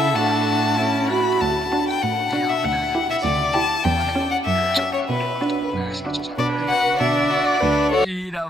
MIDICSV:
0, 0, Header, 1, 5, 480
1, 0, Start_track
1, 0, Key_signature, 2, "major"
1, 0, Tempo, 624350
1, 125, Time_signature, 2, 2, 24, 8
1, 1562, Tempo, 606673
1, 2997, Key_signature, 2, "minor"
1, 3482, Tempo, 638978
1, 4922, Tempo, 617920
1, 6222, End_track
2, 0, Start_track
2, 0, Title_t, "Violin"
2, 0, Program_c, 0, 40
2, 0, Note_on_c, 0, 76, 56
2, 121, Note_on_c, 0, 81, 49
2, 132, Note_off_c, 0, 76, 0
2, 836, Note_off_c, 0, 81, 0
2, 841, Note_on_c, 0, 83, 46
2, 1082, Note_on_c, 0, 81, 43
2, 1093, Note_off_c, 0, 83, 0
2, 1442, Note_off_c, 0, 81, 0
2, 1447, Note_on_c, 0, 79, 50
2, 1558, Note_on_c, 0, 78, 49
2, 1569, Note_off_c, 0, 79, 0
2, 1926, Note_on_c, 0, 76, 49
2, 1938, Note_off_c, 0, 78, 0
2, 2045, Note_on_c, 0, 78, 56
2, 2057, Note_off_c, 0, 76, 0
2, 2402, Note_off_c, 0, 78, 0
2, 2411, Note_on_c, 0, 76, 54
2, 2456, Note_off_c, 0, 76, 0
2, 2517, Note_on_c, 0, 74, 54
2, 2753, Note_on_c, 0, 81, 64
2, 2765, Note_off_c, 0, 74, 0
2, 2996, Note_on_c, 0, 79, 56
2, 3008, Note_off_c, 0, 81, 0
2, 3359, Note_off_c, 0, 79, 0
2, 3364, Note_on_c, 0, 78, 56
2, 3412, Note_off_c, 0, 78, 0
2, 3479, Note_on_c, 0, 76, 57
2, 3829, Note_off_c, 0, 76, 0
2, 3839, Note_on_c, 0, 73, 48
2, 3887, Note_off_c, 0, 73, 0
2, 3957, Note_on_c, 0, 71, 46
2, 4430, Note_off_c, 0, 71, 0
2, 4931, Note_on_c, 0, 74, 53
2, 4993, Note_off_c, 0, 74, 0
2, 5166, Note_on_c, 0, 78, 62
2, 5401, Note_off_c, 0, 78, 0
2, 5410, Note_on_c, 0, 76, 50
2, 5758, Note_on_c, 0, 74, 55
2, 5769, Note_off_c, 0, 76, 0
2, 6111, Note_off_c, 0, 74, 0
2, 6116, Note_on_c, 0, 73, 65
2, 6222, Note_off_c, 0, 73, 0
2, 6222, End_track
3, 0, Start_track
3, 0, Title_t, "Violin"
3, 0, Program_c, 1, 40
3, 0, Note_on_c, 1, 69, 49
3, 91, Note_off_c, 1, 69, 0
3, 121, Note_on_c, 1, 66, 38
3, 593, Note_on_c, 1, 64, 35
3, 604, Note_off_c, 1, 66, 0
3, 922, Note_off_c, 1, 64, 0
3, 1321, Note_on_c, 1, 66, 38
3, 1500, Note_off_c, 1, 66, 0
3, 1799, Note_on_c, 1, 66, 44
3, 1979, Note_off_c, 1, 66, 0
3, 2280, Note_on_c, 1, 67, 43
3, 2458, Note_off_c, 1, 67, 0
3, 2754, Note_on_c, 1, 67, 54
3, 2933, Note_off_c, 1, 67, 0
3, 3236, Note_on_c, 1, 67, 51
3, 3418, Note_off_c, 1, 67, 0
3, 3714, Note_on_c, 1, 66, 45
3, 3894, Note_off_c, 1, 66, 0
3, 4196, Note_on_c, 1, 66, 43
3, 4377, Note_off_c, 1, 66, 0
3, 4675, Note_on_c, 1, 66, 39
3, 4858, Note_off_c, 1, 66, 0
3, 4917, Note_on_c, 1, 62, 39
3, 5157, Note_on_c, 1, 66, 37
3, 5169, Note_off_c, 1, 62, 0
3, 5405, Note_on_c, 1, 62, 43
3, 5417, Note_off_c, 1, 66, 0
3, 5641, Note_on_c, 1, 66, 39
3, 5653, Note_off_c, 1, 62, 0
3, 5875, Note_off_c, 1, 66, 0
3, 5880, Note_on_c, 1, 62, 42
3, 6130, Note_on_c, 1, 66, 41
3, 6142, Note_off_c, 1, 62, 0
3, 6222, Note_off_c, 1, 66, 0
3, 6222, End_track
4, 0, Start_track
4, 0, Title_t, "Viola"
4, 0, Program_c, 2, 41
4, 0, Note_on_c, 2, 64, 39
4, 121, Note_on_c, 2, 62, 34
4, 133, Note_off_c, 2, 64, 0
4, 601, Note_off_c, 2, 62, 0
4, 606, Note_on_c, 2, 61, 38
4, 842, Note_on_c, 2, 66, 40
4, 854, Note_off_c, 2, 61, 0
4, 1083, Note_off_c, 2, 66, 0
4, 1325, Note_on_c, 2, 62, 40
4, 1502, Note_off_c, 2, 62, 0
4, 1798, Note_on_c, 2, 62, 42
4, 1979, Note_off_c, 2, 62, 0
4, 2283, Note_on_c, 2, 64, 44
4, 2460, Note_off_c, 2, 64, 0
4, 2758, Note_on_c, 2, 64, 49
4, 2935, Note_off_c, 2, 64, 0
4, 3241, Note_on_c, 2, 61, 52
4, 3421, Note_off_c, 2, 61, 0
4, 3711, Note_on_c, 2, 61, 49
4, 3893, Note_off_c, 2, 61, 0
4, 4198, Note_on_c, 2, 62, 42
4, 4378, Note_off_c, 2, 62, 0
4, 4686, Note_on_c, 2, 62, 35
4, 4864, Note_off_c, 2, 62, 0
4, 4923, Note_on_c, 2, 71, 44
4, 5374, Note_off_c, 2, 71, 0
4, 5400, Note_on_c, 2, 74, 50
4, 5873, Note_on_c, 2, 71, 45
4, 5885, Note_off_c, 2, 74, 0
4, 6118, Note_off_c, 2, 71, 0
4, 6124, Note_on_c, 2, 69, 47
4, 6222, Note_off_c, 2, 69, 0
4, 6222, End_track
5, 0, Start_track
5, 0, Title_t, "Cello"
5, 0, Program_c, 3, 42
5, 0, Note_on_c, 3, 49, 44
5, 122, Note_on_c, 3, 45, 38
5, 133, Note_off_c, 3, 49, 0
5, 926, Note_off_c, 3, 45, 0
5, 1085, Note_on_c, 3, 38, 44
5, 1463, Note_off_c, 3, 38, 0
5, 1559, Note_on_c, 3, 45, 46
5, 1941, Note_off_c, 3, 45, 0
5, 2045, Note_on_c, 3, 38, 43
5, 2421, Note_off_c, 3, 38, 0
5, 2519, Note_on_c, 3, 38, 50
5, 2896, Note_off_c, 3, 38, 0
5, 3000, Note_on_c, 3, 40, 57
5, 3382, Note_off_c, 3, 40, 0
5, 3486, Note_on_c, 3, 42, 52
5, 3859, Note_off_c, 3, 42, 0
5, 3957, Note_on_c, 3, 47, 43
5, 4339, Note_off_c, 3, 47, 0
5, 4439, Note_on_c, 3, 42, 41
5, 4822, Note_off_c, 3, 42, 0
5, 4922, Note_on_c, 3, 47, 47
5, 5327, Note_off_c, 3, 47, 0
5, 5407, Note_on_c, 3, 47, 51
5, 5806, Note_off_c, 3, 47, 0
5, 5887, Note_on_c, 3, 38, 48
5, 6222, Note_off_c, 3, 38, 0
5, 6222, End_track
0, 0, End_of_file